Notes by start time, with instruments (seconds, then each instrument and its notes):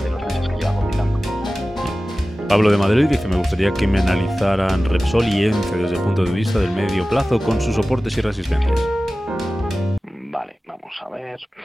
Already playing: upright bass C2
0.00 grand piano G#3 D4 G4 C5
0.09 upright bass G#1
0.19 upright bass F1, grand piano G#4 D#5 F5 G#5
0.29 upright bass F1, hi-hat pedal, ride
0.34 grand piano G4 C5 D#5 G5
0.52 grand piano D#4 G#4 C5 D#5
0.60 upright bass G1, snare, ride
0.65 grand piano G#4 D#5 F5 G#5
0.81 grand piano F3 A#3 D#4 G#4, kick
0.92 upright bass G#1, ride
1.23 upright bass A#1, grand piano G3 C4 F4 A#4, hi-hat pedal, ride
1.27 grand piano A#5
1.42 grand piano G5, snare
1.46 grand piano G#4 D#5 F5 G#5
1.55 upright bass C2, grand piano G#4 F5, ride
1.59 grand piano F4 C5
1.66 upright bass G#1
1.75 upright bass F1, grand piano C5 G5 G#5 C6, snare
1.86 upright bass F2, grand piano F3 A#3 D#4 G#4, ride
2.07 snare
2.18 upright bass D#2, ride
2.38 grand piano F3 A#3 D#4 G#4
2.49 upright bass G2, hi-hat pedal, ride
2.61 snare
2.69 muted upright bass stroke, snare, ride
2.81 upright bass F2, grand piano G3 C4 F4 A#4, ride
3.03 grand piano F5
3.12 upright bass D#2, hi-hat pedal, ride
3.17 grand piano D#5
3.32 grand piano F5, kick, ride
3.44 upright bass D2, ride
3.63 grand piano G3 C4 F4 A#4
3.75 upright bass C2, ride
3.96 grand piano F5, snare
4.06 upright bass G#1, grand piano G3 C4 F4 A#4, hi-hat pedal, ride
4.11 grand piano D#5
4.28 grand piano F5
4.37 upright bass A#1, ride
4.68 upright bass C2, grand piano E3 A3 D4 G4, ride
4.89 grand piano F3 A#3 D#4 G#4
4.99 upright bass D2, hi-hat pedal, ride
5.04 grand piano G#5
5.19 grand piano F5, snare, ride
5.31 upright bass D#2, grand piano D#5, ride
5.51 grand piano G3 C4 F4 A#4, snare
5.63 upright bass F2, ride
5.84 grand piano D#5
5.94 upright bass G2, grand piano G3 C4 F4 A#4, hi-hat pedal, mid tom
6.25 upright bass G#2, floor tom, hi-hat pedal
6.46 snare
6.57 upright bass F2, kick, crash
6.62 trumpet F4
6.76 grand piano F3 A#3 D#4 G#4 C5
6.80 trumpet G#4
6.88 upright bass D#2, hi-hat pedal, ride
6.99 snare
7.10 snare
7.19 upright bass D2, ride
7.24 trumpet G4
7.39 grand piano D#3 G#3 D4 G4 A#4, trumpet F4, snare
7.51 upright bass C2, grand piano D3 G#3 G4 C5 D#5, ride
7.73 trumpet G4
7.82 upright bass G#1, ride
8.13 upright bass A#1, hi-hat pedal, ride
8.45 upright bass C2, ride
8.49 trumpet G#4
8.65 grand piano F3 A#3 D#4 G#4 C5, trumpet A#4
8.76 upright bass D2, hi-hat pedal, ride
9.08 upright bass D#2, ride
9.12 trumpet G#4
9.27 grand piano F3 G#3 A#3 D#4 C5, trumpet G4
9.39 upright bass F2, snare, ride
9.59 trumpet G#4, kick
9.70 upright bass G2, grand piano G3 C4 F4 A#4 D5, hi-hat pedal, ride